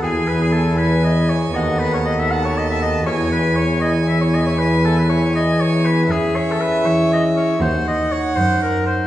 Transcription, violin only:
X:1
M:12/8
L:1/8
Q:3/8=79
K:E
V:1 name="Violin"
g3 g3 f3 a3 | g3 g6 g3 | [K:C#m] e6 f6 |]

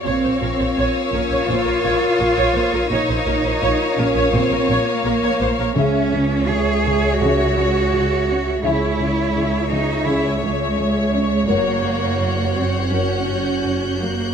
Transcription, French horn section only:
X:1
M:4/4
L:1/8
Q:1/4=84
K:Bbmix
V:1 name="French horn section"
[FB]8 | [FB]8 | [^G=e] z3 [Ge] z3 | [^G=e] z3 [Ge] z3 |
[^A^c] z3 [Ac] z3 |]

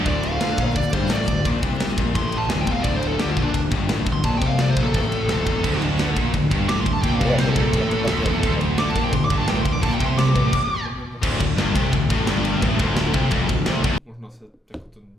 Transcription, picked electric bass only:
X:1
M:4/4
L:1/8
Q:1/4=172
K:Dm
V:1 name="Picked electric bass" clef=bass
D,,,2 D,, B,,, D,,, G,,, A,,, D,,, | B,,, C,,2 B,,, A,,,2 D,,, E,,, | D,,,2 D,, B,,, D,,, G,,, A,,, D,,, | B,,, C,,2 B,,, A,,,2 D,,, E,,, |
D,,,2 D,, B,,, D,,, G,,, A,,, D,,, | B,,, C,,2 B,,, A,,,2 D,,, E,,, | D,,,2 D,, B,,, D,,, G,,, A,,, D,,, | B,,, C,,2 A,,, z4 |
D,,, D,,, G,,, C,, D,,, A,,, G,,,2 | A,,, D,,,2 C,, F,,, D,,, C,, E,,, |]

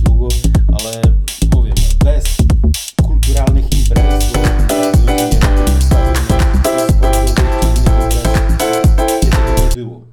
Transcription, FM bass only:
X:1
M:4/4
L:1/16
Q:"Swing 16ths" 1/4=123
K:Ador
V:1 name="FM bass" clef=bass
A,,,3 A,,, z A,,, z4 z A,,,3 D,,,2- | D,,,3 D,, z D,, z2 A,,,4 D,, z G,,,2- | G,,,3 G,,, z G,,, z4 z G,,,3 C,,2- | C,,3 C,, z C,, z2 G,,,4 C,, z A,,,2- |
A,,,3 A,,, z A,,, z4 z A,,,3 D,,,2 |]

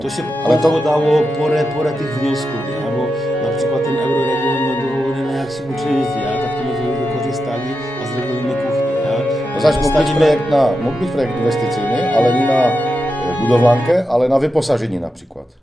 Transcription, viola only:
X:1
M:3/4
L:1/8
Q:1/4=66
K:Db
V:1 name="Viola"
A2 B A A2 | B4 c B | =A A3 _A G | F B A F B A |
B A G B A2 |]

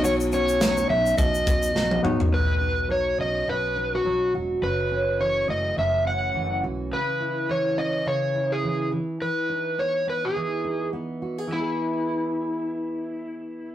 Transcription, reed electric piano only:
X:1
M:4/4
L:1/16
Q:"Swing 16ths" 1/4=105
K:E
V:1 name="Reed electric piano"
[B,DFc]4- [B,DFc] z8 z [B,DFc]2 | z16 | z16 | z16 |
z16 | z16 |]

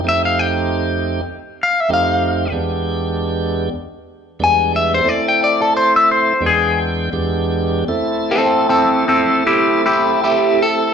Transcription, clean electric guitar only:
X:1
M:4/4
L:1/16
Q:"Swing 16ths" 1/4=91
K:Am
V:1 name="Clean electric guitar"
e f g8 f e f4 | z12 ^g2 e c | d g d A c e c2 ^G2 z6 | z2 [CA]2 [CA]2 [CA]2 [EG]2 [EG]2 [EG]2 A2 |]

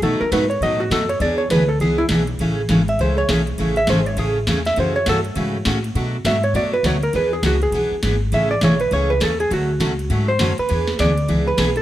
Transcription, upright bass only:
X:1
M:4/4
L:1/8
Q:"Swing" 1/4=203
K:A
V:1 name="Upright bass" clef=bass
B,, z G,,2 A,,2 F,,2 | E,,2 D,,2 C,,2 B,,,2 | A,,,2 G,,,2 C,,2 B,,,2 | A,,,2 G,,,2 A,,,2 E,,2 |
F,,2 =G,,2 ^G,,2 A,,2 | B,,2 G,,2 F,,2 D,,2 | E,,2 C,,2 B,,, z G,,,2 | A,,,2 B,,,2 C,,2 E,,2 |
D,,2 C,,2 G,,2 F,, z | E,,2 D,,2 C,,2 B,,,2 |]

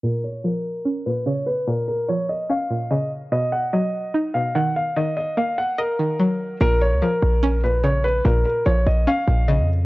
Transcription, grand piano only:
X:1
M:4/4
L:1/8
Q:1/4=146
K:Bbphr
V:1 name="Grand piano"
B d B3 c d c | B B d e f2 e z | ^d ^f d3 =f ^f =f | e e f g B4 |
B d B3 c d c | B B d e f2 e z |]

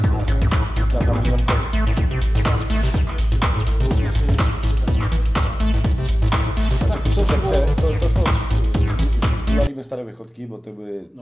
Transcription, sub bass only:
X:1
M:4/4
L:1/8
Q:"Swing 16ths" 1/4=124
K:Am
V:1 name="Sub bass" clef=bass
z A,,, z A,,, z A,,, z A,,, | z A,,, z A,,, z A,,, z A,,, | z A,,, z A,,, z A,,, z A,,, | z A,,, z A,,, z A,,, z A,,, |
z A,,, z A,,, z A,,, z A,,, |]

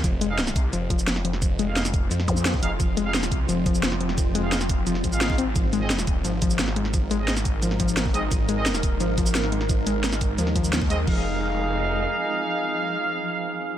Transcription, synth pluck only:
X:1
M:4/4
L:1/8
Q:1/4=174
K:Fm
V:1 name="Synth pluck" clef=bass
F, A, z2 F, F, F, F, | F, A, z2 F, F, F, F, | F, A, z2 F, F, F, F, | F, A, z2 F, F, F C |
F, A, z2 F, F, F, A, | F, A, z2 F, F, F, A, | F, A, z2 F, F, F, A, | F, A, z2 F, F, F, A, |
F, z6 z | z8 |]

